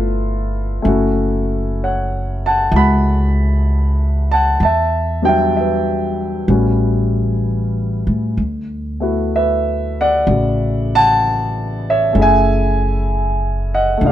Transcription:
Already playing: G1 A3 B3 E4 F4 B4 E5
0.82 F#1 A3 C#4 E4
0.88 F#4
1.84 C#5 F#5
2.46 F#5 A5
2.71 C#2 E4 F#4
2.76 F#5 B5
4.32 F#5 A5
4.60 E2 A5
4.65 E5
5.22 F#3 G3 B3 D4 G5
5.29 E5
5.57 B4 E5
6.48 A1 G3 B3 C#4 F#4
8.07 A2
8.37 D2
9.00 A3 B3 E4 F#4
9.36 B4 E5
10.01 D5 F#5
10.27 A1 C#3 F#4
10.95 F#5 A5
11.90 C#5 E5
12.13 F#1 A3 C#4 E4
12.18 G#4 E5 G#5
13.74 D#5 F#5
13.97 F1 A3
14.01 D4 D#4
14.06 G4 D5 F5

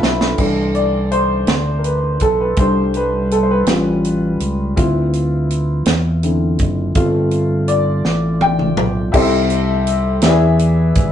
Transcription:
Already playing: G2 E4 F4 A4 B4 G5 B5
0.02 B1 E5, snare
0.21 snare
0.38 C2 E3 A3 D4, kick, crash
0.75 D5, closed hi-hat
1.12 C5, closed hi-hat
1.47 D2, snare, closed hi-hat
1.78 A#4
1.84 B4, closed hi-hat
2.20 B1 A4, kick, closed hi-hat
2.41 B4
2.56 C2 G3 A3 D4 C5, kick, closed hi-hat
2.94 B4, closed hi-hat
3.31 A4, closed hi-hat
3.43 C5
3.51 B4
3.66 A1 G3 C#4 F4, snare, closed hi-hat
4.04 closed hi-hat
4.40 C#2, closed hi-hat
4.76 D2 C4 E4 F4, kick, closed hi-hat
5.13 closed hi-hat
5.50 closed hi-hat
5.85 E2, snare, closed hi-hat
6.23 D3 C4 E4, closed hi-hat
6.59 F#1, kick, closed hi-hat
6.95 G1 A3 C4 F4, kick, closed hi-hat
7.31 closed hi-hat
7.68 D5, closed hi-hat
8.04 A1, snare
8.41 G5, high tom
8.59 mid tom
8.77 B1, mid tom
9.12 C2 C3 E4 G4 A4 C5 D#5, kick, crash
9.22 E5
9.50 closed hi-hat
9.87 closed hi-hat
10.21 E2 E3 E4 G4 B4 D5, snare, closed hi-hat
10.26 E5
10.30 G#4
10.59 closed hi-hat
10.95 G#1, kick, closed hi-hat

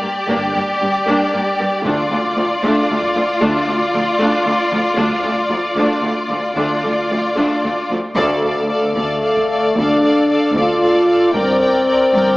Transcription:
Already playing: G4 D5
0.01 G2 G3 A#3
0.27 G1 G2 A#3 D4
0.54 G2 A#3
0.80 G2 G3 A#3
1.06 G2 A#3 D4
1.32 G2 A#3
1.59 G2 G3 A#3
1.85 D2 A3 D4 F4 D5, taiko
2.11 D2 A3
2.36 D2 F3 A3
2.63 D2 A3 D4
2.90 D2 A3
3.03 taiko
3.15 D2 F3 A3
3.41 D2 A3 D4
3.67 D2 A3
3.94 D2 F3 A3
4.18 D2 A3 D4
4.45 D2 A3
4.72 D2 F3 A3
4.98 D2 A3 D4, taiko
5.24 D2 A3
5.49 D2 F3 A3
5.76 D2 A3 D4
6.02 D2 A3
6.29 D2 F3 A3
6.56 D2 A3 D4 F4 D5
6.83 D2 A3
7.10 D2 F3 A3
7.36 D2 A3 D4
7.63 D2 A3
7.90 D2 F3 A3
8.16 D2 A3 A4 D5 F5, taiko
8.43 A4 D5 F5
8.68 A4 D5 F5
8.95 D2 A4 D5 F5
9.22 A4 D5 F5
9.37 taiko
9.50 A4 D5 F5
9.76 D2 D4 A4 D5 F5
10.03 A4 D5 F5
10.29 A4 D5 F5
10.55 D2 F4 A4 D5 F5
10.82 A4 D5 F5
11.07 A4 D5 F5
11.33 G1 G2 C4 A#4 D5 G5, taiko
11.60 A#4 D5 G5
11.87 A#4 D5 G5
12.13 G1 G2 A#4 D5 G5

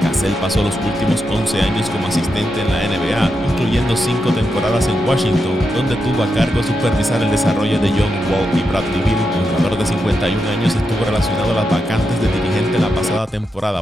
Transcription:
Already playing: A#2 F3 A#3 C#4
0.01 A#2 G#3, snare, closed hi-hat
0.15 kick
0.26 A#1 A#2 F3 A#3 C#4, closed hi-hat
0.42 closed hi-hat
0.54 A#1 F4, kick, closed hi-hat
0.82 A#1 C#4, closed hi-hat
0.95 closed hi-hat
1.07 A#1 G#3, snare, closed hi-hat
1.34 A#1 F3, closed hi-hat
1.48 closed hi-hat
1.61 A#1 A#2 F3 A#3 C#4, kick, closed hi-hat
1.88 A#1 F3, closed hi-hat
2.01 closed hi-hat
2.14 A#2 G#3, snare, closed hi-hat
2.28 kick
2.40 A#1 A#2 F3 A#3 C#4, closed hi-hat
2.54 closed hi-hat
2.68 A#1 F4, kick, closed hi-hat
2.94 A#1 C#4, closed hi-hat
3.20 A#1 G#3, snare, closed hi-hat
3.48 A#1 F3, kick, closed hi-hat
3.61 closed hi-hat
3.73 A#1 A#2 F#3 A#3 C#4, kick, closed hi-hat
4.01 A#1 F#3, closed hi-hat
4.27 A#2 G#3, snare, closed hi-hat
4.41 kick
4.53 A#1 A#2 F#3 A#3 C#4, closed hi-hat
4.68 closed hi-hat
4.80 A#1 F#4, kick, closed hi-hat
4.95 snare
5.08 A#1 C#4, closed hi-hat
5.21 closed hi-hat
5.33 A#1 G#3, snare, closed hi-hat
5.60 G#1 G#2 C#3 G#3 C#4 D#4, kick, closed hi-hat
5.74 closed hi-hat
5.87 G#1 G#2, closed hi-hat
6.13 G#1 C#3, closed hi-hat
6.26 closed hi-hat
6.38 G#2 C#3 G#3 C#4 D#4, snare, closed hi-hat
6.53 kick
6.66 G#1 C#4, closed hi-hat
6.80 closed hi-hat
6.92 G#1 D#4, kick, closed hi-hat
7.19 G#1 C#4, closed hi-hat
7.46 G#1 G#3, snare, closed hi-hat
7.72 C2 C#3, snare
7.85 floor tom
7.97 A#1 A#2 F3 A#3 C#4, kick, closed hi-hat
8.25 A#1 A#2, closed hi-hat
8.52 A#2 F3, snare, closed hi-hat
8.65 kick
8.78 A#1 A#2 F3 G#3 A#3 C#4, closed hi-hat
8.92 closed hi-hat
9.05 A#1 C#4, kick, closed hi-hat
9.31 A#1 G#3, closed hi-hat
9.45 closed hi-hat
9.57 A#1 F3, snare, closed hi-hat
9.84 A#1 A#2, closed hi-hat
9.98 closed hi-hat
10.10 A#1 A#2 F3 A#3 C#4, kick, closed hi-hat
10.38 A#1 A#2, closed hi-hat
10.51 closed hi-hat
10.63 A#2 F3, snare, closed hi-hat
10.78 kick
10.90 A#1 A#2 F3 G#3 A#3 C#4, closed hi-hat
11.04 closed hi-hat
11.18 A#1 C#4, kick, closed hi-hat
11.33 snare
11.44 A#1 G#3, closed hi-hat
11.70 A#1 F3, snare, closed hi-hat
11.98 A#1 A#2, kick, closed hi-hat
12.11 closed hi-hat
12.22 A#1 A#2 F#3 A#3 C#4, kick, closed hi-hat
12.51 A#1 A#2, closed hi-hat
12.77 A#2 F#3, snare, closed hi-hat
12.91 kick
13.03 A#1 A#2 F#3 G#3 A#3 C#4, closed hi-hat

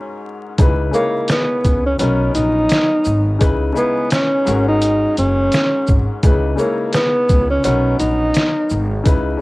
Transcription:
Already playing: G#2 G#3 C#4 F#4 A#4
0.58 C#2 C#3 G#3 D#4 E4 B4, kick, closed hi-hat, shaker
0.91 C#3 G#3 A#3 D#4 E4 C#5, shaker
1.28 B3, snare, closed hi-hat, shaker
1.64 C#2, kick, closed hi-hat, shaker
1.86 C#4
1.99 B1 F#3 B3 C#4 D#4 A#4, closed hi-hat, shaker
2.35 A#1 D#4, closed hi-hat, shaker
2.69 snare, closed hi-hat, shaker
3.05 G#1, shaker
3.39 C#2 C#3 G#3 D#4 E4 B4, kick, closed hi-hat, shaker
3.73 C#3 G#3 D#4 E4 G#4, shaker
3.77 B3
4.10 C#4, snare, closed hi-hat, shaker
4.45 G#1 G#2 G#3 C#4 F#4 A#4, closed hi-hat, shaker
4.68 D#4
4.82 closed hi-hat, shaker
5.17 F#1 C#4, closed hi-hat, shaker
5.52 snare, closed hi-hat, shaker
5.87 G#1, kick, shaker
6.23 C#2 C#3 G#3 D#4 E4 B4, kick, closed hi-hat, shaker
6.56 C#3 G#3 A#3 D#4 E4 C#5, shaker
6.93 B3, snare, closed hi-hat, shaker
7.29 C#2, kick, closed hi-hat, shaker
7.50 C#4
7.64 B1 F#3 B3 C#4 D#4 A#4, closed hi-hat, shaker
7.99 A#1 D#4, closed hi-hat, shaker
8.34 snare, closed hi-hat, shaker
8.69 G#1, shaker
9.04 C#2 C#3 G#3 D#4 E4 B4, kick, closed hi-hat, shaker
9.37 C#3 G#3

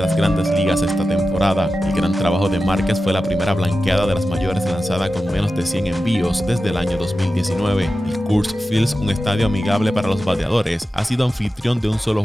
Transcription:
0.04 E3
0.24 D4
0.46 D5
0.67 D4
0.88 G3
1.09 D5
1.31 C#5
1.53 D5
1.74 G3
1.94 D4
2.16 D5
2.39 D4
2.61 G3
2.82 D5
3.03 C#5
3.25 D5
3.48 G#2
3.69 C4
3.91 C5
4.13 C4
4.36 F#3
4.60 C5
4.82 A#4
5.05 C5
5.28 D#3
5.48 C4
5.71 C5
5.93 C4
6.15 F#3
6.37 C5
6.59 A#4
6.82 C5
7.03 G2
7.25 B3
7.47 B4
7.66 B3
7.88 A3
8.09 B4
8.30 A4
8.54 B4
8.74 D3
8.96 B3
9.18 B4
9.40 B3
9.63 A3
9.86 B4
10.05 A4
10.28 B4

